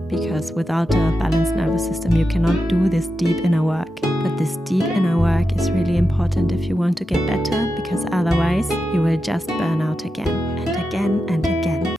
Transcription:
Already playing: E2 G#3 B3 E4 F#4 G#4
0.12 G#3 B3 E4 G#4
0.89 A1 A2 E3 A3 C#4 E4 A4
0.93 F#4
1.32 E4
1.67 A3 E4 A4 C#5
2.08 A1 D4
2.46 A3 C#4 E4 F#4
3.24 A3 C#4 E4 A4
4.02 F#1 C#3 A3 C#4 E4 F#4 G#4
4.79 A3 C#4 E4 F#4 G#4
5.18 F#1
5.39 E4
5.58 A3 C#4 E4 F#4
5.96 F#1
6.36 A3 C#4 E4 F#4
7.12 D2 A2 A3 B3 D4 F#4 A4
7.52 G#4
7.92 A3 B3 D4 G#4
8.31 D2 F#4
8.69 A3 B3 D4 G#4
9.47 A3 B3 D4 F#4 A4
10.25 E2 B2 G#3 B3 E4 G#4
10.66 F#4
11.03 G#3 B3 E4 G#4
11.43 E2 E4
11.81 G#3 B3 E4 F#4 G#4

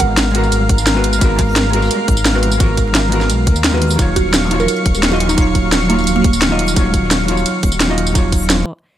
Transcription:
Already playing: G#1 G#3 B3 F#4 A#4 F5
0.00 F#5, kick, closed hi-hat, ride bell, tambourine
0.17 snare, closed hi-hat, ride bell, tambourine
0.32 G#3 B3, closed hi-hat, ride bell
0.36 F#4 A#4
0.43 tambourine
0.52 G#1, closed hi-hat, ride bell, tambourine
0.69 kick, closed hi-hat, ride bell
0.78 tambourine
0.87 snare, closed hi-hat, ride bell, tambourine
0.94 G#3 B3 F#4 B4
1.04 closed hi-hat, ride bell
1.13 tambourine
1.18 G#1 G#3 B3, kick, closed hi-hat, ride bell, tambourine
1.23 F#4 A#4
1.39 kick, closed hi-hat, ride bell, tambourine
1.56 snare, closed hi-hat, ride bell, tambourine
1.70 G#3 B3, closed hi-hat, ride bell
1.74 F#4 A#4
1.82 tambourine
1.91 closed hi-hat, ride bell, tambourine
2.08 G#1, kick, closed hi-hat, ride bell
2.17 tambourine
2.25 snare, closed hi-hat, ride bell, tambourine
2.33 G#3 B3 F#4 B4
2.43 closed hi-hat, ride bell
2.52 tambourine
2.57 G#1 G#3 B3, kick, closed hi-hat, ride bell, tambourine
2.61 F#4 A#4
2.77 kick, closed hi-hat, ride bell, tambourine
2.95 snare, closed hi-hat, ride bell, tambourine
3.09 G#3 B3, closed hi-hat, ride bell
3.13 F#4 A#4
3.21 snare, tambourine
3.30 B1, closed hi-hat, ride bell, tambourine
3.47 D#2, kick, closed hi-hat, ride bell
3.56 tambourine
3.64 snare, closed hi-hat, ride bell, tambourine
3.72 D#2 G#3 B3 F#4 B4
3.82 closed hi-hat, ride bell
3.90 tambourine
3.96 D#1 F#3 D#4 F5 C#6, kick, closed hi-hat, ride bell, tambourine
4.00 F4 C#5
4.16 F#4, kick, closed hi-hat, ride bell, tambourine
4.34 snare, closed hi-hat, ride bell, tambourine
4.48 F#3 D#4 F4, closed hi-hat, ride bell
4.54 C#5
4.60 A#4, tambourine
4.68 closed hi-hat, ride bell, tambourine
4.86 D#1, kick, closed hi-hat, ride bell
4.95 tambourine
5.03 snare, closed hi-hat, ride bell, tambourine
5.10 F#3 D#4 F4 F#4 D#5
5.20 closed hi-hat, ride bell
5.29 D#4, tambourine
5.35 D#1 F#3 D#4 F4, kick, closed hi-hat, ride bell, tambourine
5.41 C#5
5.55 kick, closed hi-hat, ride bell, tambourine
5.72 snare, closed hi-hat, ride bell, tambourine
5.87 F#3 A#3 D#4, closed hi-hat, ride bell
5.91 F4 C#5
5.99 tambourine
6.07 D#1, closed hi-hat, ride bell, tambourine
6.16 A#3
6.24 kick, closed hi-hat, ride bell
6.33 tambourine
6.42 snare, closed hi-hat, ride bell, tambourine
6.49 F#3 D#4 F4 D#5
6.59 closed hi-hat, ride bell
6.68 tambourine
6.73 D#1 F#3 D#4, kick, closed hi-hat, ride bell, tambourine
6.77 F4 C#5
6.94 kick, closed hi-hat, ride bell, tambourine
7.11 snare, closed hi-hat, ride bell, tambourine
7.25 F#3 D#4, closed hi-hat, ride bell
7.29 F4 C#5
7.37 tambourine
7.46 closed hi-hat, ride bell, tambourine
7.63 D#1, kick, closed hi-hat, ride bell
7.72 tambourine
7.80 snare, closed hi-hat, ride bell, tambourine
7.88 F#3 D#4 F4 D#5
7.98 closed hi-hat, ride bell
8.07 tambourine
8.12 D#1 F#3 D#4, kick, closed hi-hat, ride bell, tambourine
8.16 F4 C#5
8.32 kick, closed hi-hat, ride bell, tambourine
8.50 snare, closed hi-hat, ride bell, tambourine

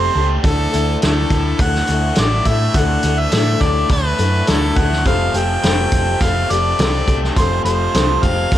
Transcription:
Already playing: F3 G3 A3 C4 G4 A4 C5
0.15 C#2 A3 C4 G4 A4
0.43 D2 D3 F#3 A3 D4 E4 A4, kick, closed hi-hat
0.72 D2 D3 A3 D4 E4 A4, closed hi-hat
1.02 D2 D3 F#3 A3 D4 E4 A4, snare, closed hi-hat
1.30 D2 E4, kick, closed hi-hat
1.59 D2 A3 D4 E4 F#5, kick, closed hi-hat
1.63 A4
1.75 snare
1.87 D2 F#4 A4, closed hi-hat
1.92 A3 D4 E4
2.15 A1 D3 F#3 A3 E4, snare, closed hi-hat
2.20 D4 E4 A4 D5
2.45 A2 A3 E4 A4 E5, kick, closed hi-hat
2.50 A3 D4
2.74 D2 D3 F#3 A3 D4 E4 F#5, kick, closed hi-hat
2.79 A4
3.03 D2 D3 E4 A4, closed hi-hat
3.07 A3 D4
3.20 E5
3.32 A2 D3 F#3 A3 D4 E4 A4, snare, closed hi-hat
3.61 D2 E4 D5, kick, closed hi-hat
3.89 D2 A3 D4 E4 A4 B4, kick, closed hi-hat
4.18 F#2 A3 D4 E4 F#4 A4, closed hi-hat
4.47 D2 D3 F#3 A3 D4 E4 A4, snare, closed hi-hat
4.76 D2 A3 D4 E4 A4 F#5, kick, closed hi-hat
4.93 snare
5.06 F1 F3 G3 C4 G4 A4 F5, kick, closed hi-hat
5.34 F1 F3 C4 G4 A4 G5, closed hi-hat
5.62 F1 F3 G3 A3 C4 G4 A4, snare, closed hi-hat
5.92 F1 C4, kick, closed hi-hat
6.20 F1 G3 A3 C4 G4 A4 F5, kick, closed hi-hat
6.50 F1 C4 G4 A4 D5, closed hi-hat
6.79 C2 F3 G3 C4 G4 A4, snare, closed hi-hat
7.08 C2 A3 C4 G4 A4, kick, closed hi-hat
7.24 snare
7.36 F1 F3 G3 C4 G4 A4 C5, kick, closed hi-hat
7.64 F1 F3 C4 G4 A4 C5, closed hi-hat
7.94 C2 F3 G3 A3 C4 G4 A4, snare, closed hi-hat
8.23 F1 C4 F5, kick, closed hi-hat
8.51 F1 G3 A3 C4 G4 A4, kick, closed hi-hat

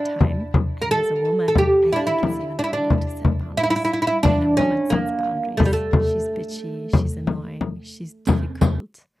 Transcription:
Already playing: D4
0.21 frame drum
0.54 frame drum
0.82 A#4
0.91 A4
1.48 A4
1.55 G4, frame drum
1.93 D4 E4
2.07 E4
2.23 frame drum
2.59 D4
2.64 E4
2.73 D4
2.90 frame drum
3.25 frame drum
3.57 E4
3.64 E4
3.70 E4
3.76 E4
3.85 E4
3.93 E4
4.02 E4
4.07 E4
4.23 D4, frame drum
4.57 C#4, frame drum
4.90 A#3, frame drum
5.57 A3, frame drum
5.65 G3
5.73 A3
5.93 frame drum
6.93 frame drum
7.27 frame drum
7.61 frame drum
8.27 riq, frame drum
8.61 riq, frame drum

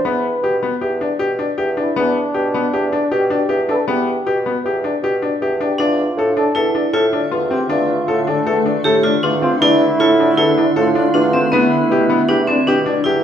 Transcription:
0.04 E2 B3 B4
0.42 B2 G4
0.63 B3
0.81 E2 G4
1.01 D4
1.19 B2 G4
1.39 D4
1.58 E2 G4
1.77 D4 E4
1.96 E2 B3 D4
2.34 B2 G4
2.54 B3
2.73 E2 G4
2.92 D4
3.11 B2 G4
3.30 D4
3.49 E2 G4
3.69 D4 A4
3.73 B4
3.78 A4
3.87 E2 B3 G4
4.26 B2 G4
4.46 B3
4.64 E2 G4
4.84 D4
5.02 B2 G4
5.22 D4
5.41 E2 G4
5.61 D4 G4
5.78 E2 D3 A3 D4 F4 E5
6.17 A2 A4
6.37 D4 A4
6.55 E2 E4 A4
6.75 D4
6.93 A2 F4 A4
7.13 D4
7.31 E2 F4
7.50 C4 G4
7.69 E2 D4 F4
8.08 A2 A4
8.27 D4 A4
8.46 E2 A4
8.66 D4
8.84 A2 G4 A4
9.03 D4 F4
9.23 E2 D4 F4
9.41 C4 F4
9.59 E2 D4 E4
10.00 A2 F4 A4
10.20 D4
10.37 E2 E4 A4
10.58 D4
10.76 A2 F4 A4
10.95 D4
11.14 E2 D4 F4
11.33 C4
11.51 E2 G3 B3 E4
11.89 B2 G4
12.10 B3
12.28 E2 D4 G4
12.47 C4 D4
12.66 B2 D4 G4
12.86 D4
13.04 E2 E4 G4

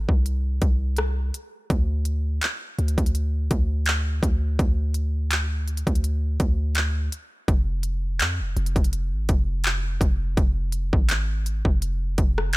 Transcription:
0.09 C2, kick
0.26 closed hi-hat
0.62 C2, kick, closed hi-hat
0.97 cross-stick, closed hi-hat
1.34 closed hi-hat
1.70 D2, kick, closed hi-hat
2.05 closed hi-hat
2.42 clap, closed hi-hat
2.79 D2, closed hi-hat
2.88 closed hi-hat
2.98 D2, kick, closed hi-hat
3.06 closed hi-hat
3.15 closed hi-hat
3.51 D2, kick, closed hi-hat
3.86 clap, closed hi-hat
4.23 D2, kick, closed hi-hat
4.59 D2, kick, closed hi-hat
4.94 closed hi-hat
5.31 clap, closed hi-hat
5.68 closed hi-hat
5.77 closed hi-hat
5.87 D2, kick, closed hi-hat
5.95 closed hi-hat
6.04 closed hi-hat
6.40 D2, kick, closed hi-hat
6.75 clap, closed hi-hat
7.12 closed hi-hat
7.48 F1, kick, closed hi-hat
7.83 closed hi-hat
8.20 F2, clap, closed hi-hat
8.40 F1
8.57 F1, closed hi-hat
8.66 closed hi-hat
8.76 F1, kick, closed hi-hat
8.84 closed hi-hat
8.93 closed hi-hat
9.12 G#1
9.29 F1, kick, closed hi-hat
9.64 clap, closed hi-hat
10.01 F1, kick, closed hi-hat
10.37 F1, kick, closed hi-hat
10.72 closed hi-hat
10.93 G#1, kick
11.09 clap, closed hi-hat
11.46 closed hi-hat
11.65 F1, kick
11.82 closed hi-hat
12.18 F1, kick, closed hi-hat
12.38 cross-stick
12.53 closed hi-hat

